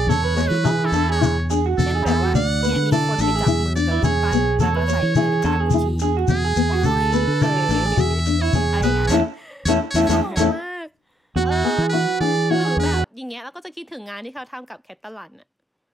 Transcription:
Already playing: muted trumpet D5
0.07 fingered electric bass E2, nylon-string guitar C#4, clean electric guitar A4, muted trumpet C#5, shekere
0.24 clean electric guitar B4
0.37 nylon-string guitar B3, clean electric guitar C#5, shekere
0.47 fingered electric bass E3, muted trumpet B4
0.64 nylon-string guitar E4, clean electric guitar G#4, shekere
0.86 muted trumpet A4
0.92 fingered electric bass E2, nylon-string guitar D4, clean electric guitar A4, shekere
1.09 clean electric guitar G#4, muted trumpet C#5
1.21 nylon-string guitar E4, shekere
1.50 nylon-string guitar D4, clean electric guitar G#4, shekere
1.66 clean electric guitar F#4
1.78 fingered electric bass E2, nylon-string guitar C#4, muted trumpet A4, shekere
1.95 clean electric guitar G#4
2.06 fingered electric bass E2, nylon-string guitar B3, muted trumpet A4, shekere
2.22 clean electric guitar F#4
2.34 fingered electric bass D2, nylon-string guitar C#4, clean electric guitar D5, muted trumpet F#5, shekere
2.63 nylon-string guitar B3, clean electric guitar B4, shekere
2.76 fingered electric bass D3
2.92 nylon-string guitar E4, clean electric guitar A4, muted trumpet D5, shekere
3.18 fingered electric bass A1, nylon-string guitar D4, clean electric guitar A4, muted trumpet E5, shekere
3.36 clean electric guitar G#4
3.46 fingered electric bass E2, nylon-string guitar E4, shekere
3.75 nylon-string guitar D4, muted trumpet D5, shekere
3.91 clean electric guitar E4
4.03 fingered electric bass E2, nylon-string guitar C#4, clean electric guitar G#4, muted trumpet C#5, shekere
4.31 fingered electric bass B1, nylon-string guitar B3, clean electric guitar G#4, shekere
4.59 fingered electric bass E2, nylon-string guitar A3, clean electric guitar A4, muted trumpet C#5, shekere
4.75 clean electric guitar B4
4.88 nylon-string guitar B3, clean electric guitar C#5, shekere
5.02 fingered electric bass E3
5.15 nylon-string guitar E4, clean electric guitar G#4, shekere
5.43 fingered electric bass E2, nylon-string guitar D4, clean electric guitar A4, shekere
5.60 clean electric guitar G#4
5.70 nylon-string guitar E4, shekere
5.99 nylon-string guitar D4, clean electric guitar G#4, shekere
6.17 clean electric guitar F#4
6.28 fingered electric bass E2, nylon-string guitar C#4, muted trumpet G#4, shekere
6.45 clean electric guitar G#4
6.56 fingered electric bass E2, nylon-string guitar B3, shekere
6.73 clean electric guitar F#4
6.84 fingered electric bass D2, nylon-string guitar C#4, muted trumpet A4, clean electric guitar A4, shekere
7.13 nylon-string guitar B3, clean electric guitar B4, shekere
7.27 fingered electric bass D3
7.41 nylon-string guitar E4, clean electric guitar A4, muted trumpet D5, shekere
7.69 fingered electric bass A1, nylon-string guitar D4, clean electric guitar A4, shekere
7.86 clean electric guitar G#4
7.97 fingered electric bass E2, nylon-string guitar F#4, muted trumpet E5, shekere
8.26 nylon-string guitar D4, shekere
8.41 clean electric guitar E4, muted trumpet C#5
8.53 fingered electric bass E2, nylon-string guitar C#4, clean electric guitar G#4, shekere
8.81 fingered electric bass B1, nylon-string guitar B3, clean electric guitar G#4, muted trumpet B4, shekere
9.07 fingered electric bass E2, clean electric guitar C#4 E4 A4, muted trumpet C#5, shekere
9.11 nylon-string guitar A3 C#4 E4
9.65 fingered electric bass E2, nylon-string guitar A3 C#4 E4, clean electric guitar C#4 E4 A4, muted trumpet C#5, shekere
9.91 fingered electric bass E2, muted trumpet C#5
9.95 nylon-string guitar A3 C#4 E4, clean electric guitar C#4 E4 A4, shekere
10.07 fingered electric bass E2, nylon-string guitar A3 C#4 E4, clean electric guitar A4, muted trumpet C#5, shekere
10.11 clean electric guitar C#4 E4
10.36 fingered electric bass E2, nylon-string guitar A3, clean electric guitar C#4 E4 A4, muted trumpet C#5, shekere
10.40 nylon-string guitar C#4 E4
11.36 fingered electric bass E2, nylon-string guitar C#4, clean electric guitar F#4, muted trumpet F#4
11.51 muted trumpet F#4
11.64 nylon-string guitar B3, clean electric guitar G#4
11.78 fingered electric bass E3
11.89 nylon-string guitar E4, clean electric guitar F#4, muted trumpet B4
12.20 fingered electric bass E3, nylon-string guitar D4, clean electric guitar G#4, muted trumpet D5
12.50 nylon-string guitar E4, clean electric guitar F#4, muted trumpet C#5
12.65 clean electric guitar G#4
12.77 fingered electric bass E2, nylon-string guitar D4, muted trumpet B4
12.93 clean electric guitar F#4

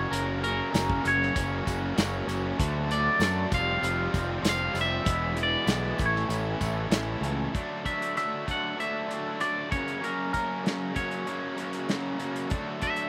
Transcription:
Already playing: overdriven electric guitar F#2 C#3 F#3 A#3 C#4 F#4, clean electric guitar C#5
0.11 fingered electric bass F#1, overdriven electric guitar F#2 C#3 F#3 A#3 C#4 F#4, clean electric guitar A#4, closed hi-hat, tambourine
0.44 overdriven electric guitar F#2 C#3 F#3 A#3 C#4 F#4, clean electric guitar A#4, closed hi-hat
0.72 fingered electric bass F#1, overdriven electric guitar F#2 C#3 F#3 A#3 C#4 F#4, snare, closed hi-hat, tambourine
0.90 kick
1.03 fingered electric bass F#1, overdriven electric guitar F#2 C#3 F#3 A#3 C#4 F#4, closed hi-hat, tambourine
1.08 clean electric guitar C#5
1.22 snare
1.34 fingered electric bass F#1, overdriven electric guitar F#2 C#3 F#3 A#3 C#4 F#4, kick, closed hi-hat, tambourine
1.64 fingered electric bass F#1, overdriven electric guitar F#2 C#3 F#3 A#3 C#4 F#4, kick, tambourine
1.68 closed hi-hat
1.95 fingered electric bass F#1, overdriven electric guitar F#2 C#3 F#3 A#3 C#4 F#4, snare, closed hi-hat, tambourine
2.27 fingered electric bass F#1, overdriven electric guitar F#2 C#3 F#3 A#3 C#4 F#4, closed hi-hat, tambourine
2.58 fingered electric bass D2, overdriven electric guitar D3 F#3 A3 D4 F#4, kick, closed hi-hat, tambourine
2.88 overdriven electric guitar D3 F#3 A3 D4 F#4, clean electric guitar D5, closed hi-hat
3.19 fingered electric bass F#2, overdriven electric guitar D3 F#3 D4 F#4, snare, closed hi-hat, tambourine
3.23 overdriven electric guitar A3
3.52 fingered electric bass F1, overdriven electric guitar F3 G3 C4 F4, clean electric guitar F5, kick, closed hi-hat, tambourine
3.83 fingered electric bass F1, overdriven electric guitar F3 G3 C4 F4, closed hi-hat, tambourine
4.14 fingered electric bass F1, overdriven electric guitar F3 G3 C4 F4, kick, closed hi-hat, tambourine
4.42 fingered electric bass F1, overdriven electric guitar F3 G3 C4 F4, snare, closed hi-hat, tambourine
4.47 overdriven electric guitar G3 C4 F4, clean electric guitar F5
4.72 fingered electric bass F1, overdriven electric guitar F3 G3 C4 F4, closed hi-hat, tambourine
4.77 overdriven electric guitar F3 G3 C4 F4, clean electric guitar E5
5.05 fingered electric bass E1, overdriven electric guitar E2 B2 E3 G#3 B3 E4, kick, closed hi-hat, tambourine
5.37 overdriven electric guitar E2 B2 E3 G#3 B3 E4, closed hi-hat, tambourine
5.43 clean electric guitar D5
5.67 fingered electric bass B1, overdriven electric guitar E2 B2 E3 G#3 B3 E4, snare, closed hi-hat, tambourine
5.98 fingered electric bass A1, overdriven electric guitar A2 E3 A3 C#4 E4, kick, closed hi-hat, tambourine
6.06 clean electric guitar C#5
6.16 snare
6.28 fingered electric bass A1, overdriven electric guitar A2 E3 A3 C#4 E4, closed hi-hat, tambourine
6.60 fingered electric bass A1, overdriven electric guitar A2 E3 A3 C#4 E4, kick, closed hi-hat, tambourine
6.90 fingered electric bass A1, overdriven electric guitar A2 E3 A3 C#4 E4, snare, closed hi-hat, tambourine
7.21 fingered electric bass C#2, overdriven electric guitar A2 E3 A3 C#4 E4, closed hi-hat
7.53 overdriven electric guitar D3 F#3 A3 D4 F#4, kick, closed hi-hat
7.85 overdriven electric guitar D3 F#3 A3 D4 F#4, clean electric guitar E5, kick, closed hi-hat
8.02 closed hi-hat
8.17 overdriven electric guitar D3 F#3 A3 D4 F#4, clean electric guitar E5, cross-stick, closed hi-hat
8.47 overdriven electric guitar D3 F#3 A3 D4 F#4, kick, closed hi-hat
8.51 clean electric guitar F#5
8.77 overdriven electric guitar D3 F#3 A3 D4 F#4, clean electric guitar E5, closed hi-hat
9.09 overdriven electric guitar D3 F#3 A3 D4 F#4, closed hi-hat
9.40 overdriven electric guitar D3 F#3 A3 D4 F#4, clean electric guitar D5, cross-stick, closed hi-hat
9.70 overdriven electric guitar F#2 C#3 F#3 A#3 C#4, clean electric guitar C#5, kick, closed hi-hat
9.74 overdriven electric guitar F#2 C#3 F#3 A#3 C#4 F#4
9.88 closed hi-hat
10.03 overdriven electric guitar F#2 C#3 F#3 A#3 C#4 F#4, clean electric guitar A#4, closed hi-hat
10.33 overdriven electric guitar F#2 C#3 F#3 A#3 C#4 F#4, clean electric guitar A#4, kick, closed hi-hat
10.66 overdriven electric guitar F#2 C#3 F#3 A#3 C#4 F#4, snare, closed hi-hat
10.96 overdriven electric guitar F#2 C#3 F#3 A#3 C#4 F#4, clean electric guitar C#5, kick, closed hi-hat
11.11 closed hi-hat
11.26 overdriven electric guitar F#2 C#3 F#3 A#3 C#4 F#4, closed hi-hat
11.56 overdriven electric guitar F#2 C#3 F#3 A#3 C#4 F#4, closed hi-hat
11.73 closed hi-hat
11.88 overdriven electric guitar F#2 C#3 F#3 A#3 C#4 F#4, snare, closed hi-hat
12.20 overdriven electric guitar F#2 C#3 F#3 A#3 C#4 F#4, closed hi-hat
12.36 closed hi-hat
12.50 overdriven electric guitar D3 F#3 A3 D4 F#4, kick, closed hi-hat
12.81 overdriven electric guitar D3 F#3 A3 D4 F#4, clean electric guitar E5, kick, closed hi-hat
12.96 closed hi-hat

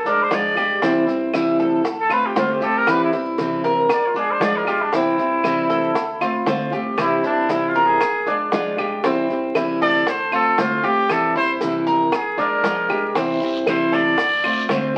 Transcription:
Already playing: analog synth bass A#1
0.05 nylon-string guitar G#3 D4 F4, cuban tres D4, trumpet A#4, high bongo, maracas
0.23 trumpet C5
0.31 analog synth bass C2, nylon-string guitar F3 G#3 D4 F4, trumpet D5, high bongo, low bongo, maracas
0.56 nylon-string guitar G#3 D4 F4, cuban tres G4, high bongo, claves, maracas
0.82 nylon-string guitar C3 E3 G3 C4 E4, cuban tres C4, high bongo, maracas
1.07 nylon-string guitar G3 C4 E4, maracas
1.33 nylon-string guitar C3 E3 G3 C4 E4, cuban tres E4, high bongo, claves, maracas
1.59 analog synth bass D2, cuban tres A4, maracas
1.84 muted nylon-string guitar stroke, high bongo, maracas
2.00 trumpet A4
2.09 nylon-string guitar A3 C4 F4, cuban tres F4, trumpet B4, claves, maracas
2.26 trumpet G4
2.35 analog synth bass C2, nylon-string guitar D3 A3 C4 F4, trumpet F4, cuban tres C5, high bongo, low bongo, maracas
2.52 trumpet G4
2.61 nylon-string guitar A3 C4 F4, cuban tres G4, trumpet A4, maracas
2.78 trumpet A#4
2.86 nylon-string guitar C3 E3 G3 C4 E4, high bongo, claves, maracas
2.90 trumpet B4
3.04 trumpet E4
3.12 nylon-string guitar G3 C4 E4, cuban tres E4, high bongo, maracas
3.38 nylon-string guitar C3 E3 G3 C4 E4, high bongo, maracas
3.64 analog synth bass A#1, cuban tres A#4, maracas
3.89 muted nylon-string guitar stroke, high bongo, claves, maracas
3.93 trumpet D5
4.07 trumpet F4
4.14 nylon-string guitar G#3 D4 F4, cuban tres D4, trumpet G#4, high bongo, maracas
4.31 trumpet C5
4.40 analog synth bass C2, nylon-string guitar F3 G#3 D4 F4, trumpet D5, high bongo, low bongo, maracas
4.56 trumpet A#4
4.66 nylon-string guitar G#3 D4 F4, trumpet F4, cuban tres G4, high bongo, claves, maracas
4.82 trumpet D4
4.92 nylon-string guitar C3 E3 G3 C4 E4, cuban tres C4, trumpet E4, high bongo, maracas
5.18 nylon-string guitar G3 C4 E4, maracas
5.43 nylon-string guitar C3 E3 G3 C4 E4, cuban tres E4, high bongo, claves, maracas
5.70 analog synth bass D2, cuban tres A4, maracas
5.95 muted nylon-string guitar stroke, high bongo, maracas
6.21 nylon-string guitar A3 C4 F4, cuban tres F4, claves, maracas
6.46 analog synth bass C2, nylon-string guitar D3 A3 C4 F4, cuban tres C5, high bongo, low bongo, maracas
6.72 nylon-string guitar A3 C4 F4, cuban tres G4, maracas
6.97 nylon-string guitar C3 E3 G3 C4 E4, trumpet E4, high bongo, claves, maracas
7.23 nylon-string guitar G3 C4 E4, trumpet D4, cuban tres E4, high bongo, maracas
7.48 nylon-string guitar C3 E3 G3 C4 E4, trumpet E4, high bongo, maracas
7.69 trumpet F4
7.75 analog synth bass A#1, cuban tres A#4, maracas
7.86 trumpet G#4
8.00 muted nylon-string guitar stroke, high bongo, claves, maracas
8.26 nylon-string guitar G#3 D4 F4, cuban tres D4, high bongo, maracas
8.52 analog synth bass C2, nylon-string guitar F3 G#3 D4 F4, high bongo, low bongo, maracas
8.78 nylon-string guitar G#3 D4 F4, cuban tres G4, high bongo, claves, maracas
9.04 nylon-string guitar C3 E3 G3 C4 E4, cuban tres C4, high bongo, maracas
9.30 nylon-string guitar G3 C4 E4, maracas
9.54 nylon-string guitar C3 E3 G3 C4 E4, cuban tres E4, high bongo, claves, maracas
9.81 analog synth bass D2, cuban tres A4, trumpet D5, maracas
10.06 trumpet C5, muted nylon-string guitar stroke, high bongo, maracas
10.32 nylon-string guitar A3 C4 F4, cuban tres F4, trumpet A4, claves, maracas
10.58 analog synth bass C2, nylon-string guitar D3 A3 C4 F4, trumpet F4, cuban tres C5, high bongo, low bongo, maracas
10.83 nylon-string guitar A3 C4 F4, cuban tres G4, trumpet G4, maracas
11.09 nylon-string guitar C3 E3 G3 C4 E4, trumpet A4, high bongo, claves, maracas
11.35 nylon-string guitar G3 C4 E4, cuban tres E4, trumpet C5, high bongo, maracas
11.61 nylon-string guitar C3 E3 G3 C4 E4, high bongo, maracas
11.86 analog synth bass A#1, cuban tres A#4, maracas
12.12 trumpet G#4, muted nylon-string guitar stroke, high bongo, claves, maracas
12.37 nylon-string guitar G#3 D4 F4, cuban tres D4, trumpet A#4, high bongo, maracas
12.63 analog synth bass C2, nylon-string guitar F3 G#3 D4 F4, high bongo, low bongo, maracas
12.89 nylon-string guitar G#3 D4 F4, cuban tres G4, high bongo, claves, maracas
13.15 nylon-string guitar C3 E3 G3 C4 E4, cuban tres C4, high bongo, long guiro, maracas
13.41 nylon-string guitar G3 C4 E4, maracas
13.66 nylon-string guitar C3 E3 G3 C4 E4, cuban tres E4, trumpet C5, high bongo, short guiro, claves, maracas
13.92 analog synth bass D2, cuban tres A4, trumpet D5, short guiro, maracas
14.18 muted nylon-string guitar stroke, high bongo, long guiro, maracas
14.44 nylon-string guitar A3 C4 F4, cuban tres F4, claves, maracas
14.69 analog synth bass C2, nylon-string guitar D3 A3 C4 F4, cuban tres C5, high bongo, low bongo, short guiro, maracas

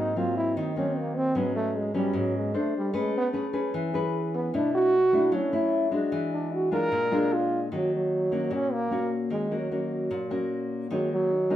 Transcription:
Already playing: nylon-string guitar G#2 F#3 A#3 C4
0.00 trombone D#4
0.16 nylon-string guitar F#3 A#3 C4, trombone F4
0.37 trombone E4
0.57 nylon-string guitar D#3, trombone D#4
0.76 nylon-string guitar F#3 A#3 C4, trombone C#4
0.98 trombone A#3
1.16 trombone C4
1.35 nylon-string guitar G#2 F#3 B3 C#4, trombone B3
1.56 trombone A3
1.77 trombone G#3
1.94 nylon-string guitar F#3 B3 C#4, trombone G3
2.13 nylon-string guitar G#2, trombone F#3
2.37 trombone G#3
2.54 nylon-string guitar D4 A4 C5
2.58 trombone A3
2.78 trombone G3
2.94 nylon-string guitar A3 C#4 G#4 B4
2.98 trombone G#3
3.18 trombone B3
3.33 nylon-string guitar C#4 G#4 B4
3.53 nylon-string guitar C#4 G#4 B4
3.74 nylon-string guitar E3
3.93 nylon-string guitar C#4 G#4 B4
4.35 trombone B3
4.53 nylon-string guitar B2 A3 D4 E4, trombone D4
4.75 trombone F#4
5.13 nylon-string guitar A3 D4 E4
5.32 nylon-string guitar F#3, trombone C#4
5.52 nylon-string guitar A3 E4
5.91 nylon-string guitar G#3 D4 F#4
6.12 nylon-string guitar E3
6.34 trombone D4
6.54 trombone F#4
6.71 nylon-string guitar G#3 D4 F4, trombone A#4
6.92 nylon-string guitar A#2
7.11 nylon-string guitar G#3 D4 F4
7.33 trombone F4
7.72 nylon-string guitar D#3 A#3 C#4 F#4, trombone F#3
7.96 trombone F#3
8.32 nylon-string guitar A#3 C#4 F#4
8.51 nylon-string guitar A#2, trombone C#4
8.73 trombone A#3
8.91 nylon-string guitar A#3 C#4 F#4
9.30 nylon-string guitar D#3, trombone G#3
9.51 nylon-string guitar A#3 C#4 F#4
9.58 trombone F#3
9.71 trombone F#3, nylon-string guitar A#3 C#4 F#4
10.11 nylon-string guitar A#2
10.30 nylon-string guitar A#3 C#4 F#4
10.90 nylon-string guitar D#3 G#3 A#3 D#4, trombone F#3
11.13 trombone F#3
11.50 nylon-string guitar G#3 A#3 D#4

